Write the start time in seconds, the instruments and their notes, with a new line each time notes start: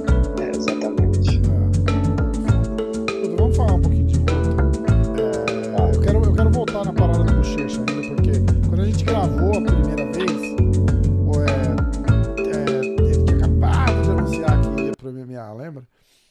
Already playing: tine electric piano A3 C#4 D4 A4
0.04 fingered electric bass B1, tine electric piano A3 C#5, kalimba A3, kick, shaker
0.09 tine electric piano D4 B4
0.23 shaker
0.38 kalimba F#4
0.54 high conga, shaker
0.68 kalimba D4, cross-stick, shaker
0.84 shaker
0.98 fingered electric bass F#1, kalimba F#4, kick
1.14 shaker
1.27 kalimba B3, kick, shaker
1.44 high conga, low conga, shaker
1.74 low conga, shaker
1.86 tine electric piano A3 C#4 D4 A4, cross-stick, high conga, shaker
2.04 low conga, shaker
2.18 kalimba A3, kick
2.34 high conga, shaker
2.45 fingered electric bass A1, tine electric piano A3 E4, kalimba A3, kick
2.49 tine electric piano G4 C#5, shaker
2.64 shaker
2.78 kalimba A4
2.94 high conga, shaker
3.08 kalimba G4, cross-stick, shaker
3.24 shaker
3.38 fingered electric bass E1, kalimba A4, kick, high conga
3.54 shaker
3.68 kalimba C#4, kick, shaker
3.83 high conga, low conga, shaker
4.14 low conga, shaker
4.27 tine electric piano A3 E4 G4 B4, cross-stick, high conga, shaker
4.44 low conga, shaker
4.58 fingered electric bass C#2, kalimba A3
4.74 high conga, shaker
4.85 fingered electric bass A1, tine electric piano A3 E4, kalimba A3, kick, shaker
4.90 tine electric piano G4 C#5
5.04 shaker
5.18 kalimba A4
5.33 high conga, shaker
5.48 kalimba G4, cross-stick, shaker
5.63 shaker
5.78 fingered electric bass E1, kalimba A4, kick
5.93 shaker
6.08 fingered electric bass E1, kalimba C#4, kick, shaker
6.23 high conga, low conga, shaker
6.38 fingered electric bass E1, kalimba A3
6.53 low conga, shaker
6.68 kalimba A3, cross-stick, high conga, shaker
6.83 low conga, shaker
6.96 fingered electric bass A1, tine electric piano A3 E4 G4 B4, kalimba G4, kick
7.13 high conga, shaker
7.24 fingered electric bass B1, tine electric piano A3 C#5, kalimba A3, kick, shaker
7.29 tine electric piano D4 B4
7.43 shaker
7.58 kalimba D4, claves
7.73 high conga, shaker
7.88 kalimba D4, cross-stick, shaker
8.03 claves, shaker
8.18 fingered electric bass F#1, kalimba F#4, kick, high conga
8.33 shaker
8.48 kalimba B3, kick, shaker
8.63 high conga, low conga, shaker
8.94 low conga, shaker
9.07 tine electric piano A3 C#4 D4 A4, cross-stick, high conga, shaker
9.23 low conga, shaker
9.38 fingered electric bass E2, kalimba A3
9.53 high conga, claves, shaker
9.65 fingered electric bass B1, tine electric piano A3 C#5, kalimba A3, kick, shaker
9.69 tine electric piano D4 B4
9.84 shaker
9.98 kalimba D4, claves
10.14 high conga, shaker
10.28 kalimba D4, cross-stick, shaker
10.43 claves, shaker
10.58 fingered electric bass F#1, kalimba F#4, kick
10.73 shaker
10.88 kalimba B3, kick, shaker
11.04 high conga, low conga, shaker
11.33 low conga, shaker
11.46 tine electric piano A3 C#4 D4 A4, cross-stick, high conga, shaker
11.63 low conga, shaker
11.78 kalimba A3, kick
11.93 high conga, shaker
12.04 fingered electric bass A1, tine electric piano A3 E4, kick, shaker
12.08 kalimba A3, tine electric piano G4 C#5
12.23 shaker
12.38 kalimba G4, claves
12.53 high conga, shaker
12.67 kalimba G4, cross-stick, shaker
12.83 claves, shaker
12.98 fingered electric bass E1, kalimba A4, kick, high conga
13.13 shaker
13.28 kalimba C#4, kick, shaker
13.43 high conga, low conga, shaker
13.73 low conga, shaker
13.86 tine electric piano A3 E4 G4 B4, cross-stick, high conga, shaker
14.03 low conga, shaker
14.18 fingered electric bass C#2, kalimba A3
14.33 high conga, claves, shaker
14.44 fingered electric bass A1, tine electric piano A3 E4, kalimba A3, kick, shaker
14.49 tine electric piano G4 C#5
14.63 shaker
14.78 kalimba G4, claves